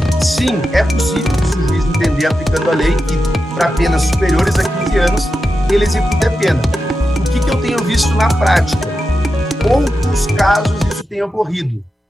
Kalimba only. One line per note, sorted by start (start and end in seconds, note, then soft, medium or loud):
0.12 0.21 D#3 loud
0.22 0.33 C#3 medium
0.38 0.45 D#4 medium
0.48 0.59 D#3 medium
0.74 0.85 D#3 loud
1.00 1.15 D#3 loud
1.16 1.23 C#3 medium
1.26 1.37 D#4 medium
1.42 1.49 D#3 medium
1.68 1.75 D#3 loud
1.94 2.04 D#3 loud
2.04 2.15 C#3 medium
2.20 2.27 D#4 medium
2.30 2.42 D#3 medium
2.56 2.68 D#3 loud
2.82 2.98 D#3 loud
2.99 3.06 C#3 medium
3.09 3.20 D#4 medium
3.25 3.32 D#3 medium
3.51 3.58 D#3 loud
3.77 3.86 D#3 loud
3.87 3.98 C#3 medium
4.03 4.10 D#4 medium
4.13 4.24 D#3 medium
4.39 4.50 D#3 loud
4.65 4.80 D#3 medium
4.81 4.88 C#3 medium
4.91 5.02 D#4 medium
5.07 5.14 D#3 medium
5.33 5.40 D#3 loud
5.43 5.50 F#3 medium
5.69 5.81 A#3 loud
5.86 5.90 D#3 medium
5.96 6.10 D#3 medium
6.12 6.20 D#3 medium
6.22 6.33 D#3 loud
6.48 6.63 D#3 loud
6.64 6.71 C#3 medium
6.74 6.85 D#4 medium
6.90 6.97 D#3 medium
7.16 7.23 D#3 loud
7.42 7.52 D#3 loud
7.52 7.63 C#3 medium
7.68 7.75 D#4 medium
7.78 7.89 D#3 medium
8.04 8.15 D#3 loud
8.30 8.46 D#3 loud
8.46 8.53 C#3 medium
8.56 8.68 D#4 medium
8.73 8.79 D#3 medium
8.99 9.06 D#3 loud
9.25 9.34 D#3 loud
9.35 9.46 C#3 medium
9.51 9.58 D#4 medium
9.61 9.72 D#3 medium
9.87 9.98 D#3 loud
10.13 10.28 D#3 loud
10.29 10.36 C#3 medium
10.39 10.50 D#4 medium
10.55 10.62 D#3 medium
10.81 10.88 D#3 loud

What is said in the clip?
Sim, é possível, se o juiz entender aplicando a lei, que para penas superiores a 15 anos, ele execute a pena. O que, que eu tenho visto na prática? Poucos casos isso tem ocorrido.